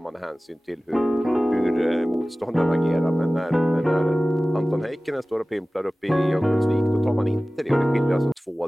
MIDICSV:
0, 0, Header, 1, 2, 480
1, 0, Start_track
1, 0, Key_signature, -6, "minor"
1, 0, Tempo, 645161
1, 940, Time_signature, 4, 2, 24, 8
1, 6192, End_track
2, 0, Start_track
2, 0, Title_t, "Tine electric piano"
2, 0, Program_c, 0, 4
2, 689, Note_on_c, 0, 58, 89
2, 699, Note_on_c, 0, 61, 82
2, 705, Note_on_c, 0, 65, 87
2, 715, Note_on_c, 0, 68, 95
2, 885, Note_off_c, 0, 58, 0
2, 890, Note_off_c, 0, 61, 0
2, 893, Note_off_c, 0, 65, 0
2, 898, Note_off_c, 0, 68, 0
2, 928, Note_on_c, 0, 59, 91
2, 937, Note_on_c, 0, 63, 76
2, 947, Note_on_c, 0, 65, 71
2, 957, Note_on_c, 0, 66, 70
2, 1005, Note_on_c, 0, 68, 90
2, 1009, Note_off_c, 0, 66, 0
2, 1634, Note_off_c, 0, 59, 0
2, 1638, Note_off_c, 0, 63, 0
2, 1643, Note_off_c, 0, 65, 0
2, 1672, Note_off_c, 0, 68, 0
2, 1892, Note_on_c, 0, 52, 92
2, 1900, Note_on_c, 0, 59, 80
2, 1905, Note_on_c, 0, 62, 81
2, 1913, Note_on_c, 0, 68, 86
2, 1918, Note_on_c, 0, 70, 98
2, 2496, Note_off_c, 0, 52, 0
2, 2501, Note_off_c, 0, 59, 0
2, 2503, Note_off_c, 0, 62, 0
2, 2507, Note_off_c, 0, 68, 0
2, 2509, Note_off_c, 0, 70, 0
2, 2610, Note_on_c, 0, 52, 86
2, 2619, Note_on_c, 0, 59, 79
2, 2621, Note_on_c, 0, 62, 79
2, 2630, Note_on_c, 0, 68, 81
2, 2633, Note_on_c, 0, 71, 95
2, 2805, Note_off_c, 0, 52, 0
2, 2810, Note_off_c, 0, 59, 0
2, 2811, Note_off_c, 0, 62, 0
2, 2815, Note_off_c, 0, 68, 0
2, 2817, Note_off_c, 0, 71, 0
2, 2850, Note_on_c, 0, 51, 77
2, 2859, Note_on_c, 0, 61, 75
2, 2863, Note_on_c, 0, 65, 74
2, 2869, Note_on_c, 0, 66, 76
2, 2875, Note_on_c, 0, 70, 95
2, 3554, Note_off_c, 0, 51, 0
2, 3559, Note_off_c, 0, 61, 0
2, 3561, Note_off_c, 0, 65, 0
2, 3564, Note_off_c, 0, 66, 0
2, 3567, Note_off_c, 0, 70, 0
2, 4526, Note_on_c, 0, 51, 82
2, 4534, Note_on_c, 0, 61, 84
2, 4540, Note_on_c, 0, 65, 74
2, 4544, Note_on_c, 0, 66, 78
2, 4550, Note_on_c, 0, 73, 96
2, 4723, Note_off_c, 0, 51, 0
2, 4727, Note_off_c, 0, 61, 0
2, 4730, Note_off_c, 0, 65, 0
2, 4732, Note_off_c, 0, 66, 0
2, 4735, Note_off_c, 0, 73, 0
2, 4769, Note_on_c, 0, 44, 82
2, 4774, Note_on_c, 0, 59, 73
2, 4778, Note_on_c, 0, 63, 81
2, 4787, Note_on_c, 0, 66, 77
2, 4793, Note_on_c, 0, 70, 90
2, 5474, Note_off_c, 0, 44, 0
2, 5477, Note_off_c, 0, 59, 0
2, 5479, Note_off_c, 0, 63, 0
2, 5483, Note_off_c, 0, 66, 0
2, 5486, Note_off_c, 0, 70, 0
2, 5723, Note_on_c, 0, 49, 92
2, 5732, Note_on_c, 0, 59, 81
2, 5734, Note_on_c, 0, 63, 81
2, 5738, Note_on_c, 0, 65, 82
2, 5747, Note_on_c, 0, 68, 82
2, 5750, Note_on_c, 0, 70, 105
2, 6192, Note_off_c, 0, 49, 0
2, 6192, Note_off_c, 0, 59, 0
2, 6192, Note_off_c, 0, 63, 0
2, 6192, Note_off_c, 0, 65, 0
2, 6192, Note_off_c, 0, 68, 0
2, 6192, Note_off_c, 0, 70, 0
2, 6192, End_track
0, 0, End_of_file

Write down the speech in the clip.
man hänsyn till hur, hur eh, motståndarna agerar. Men när, men när Anton Heikkinen står och pimplar uppe i Örnsköldsvik, då tar man inte det. Och det skiljer alltså två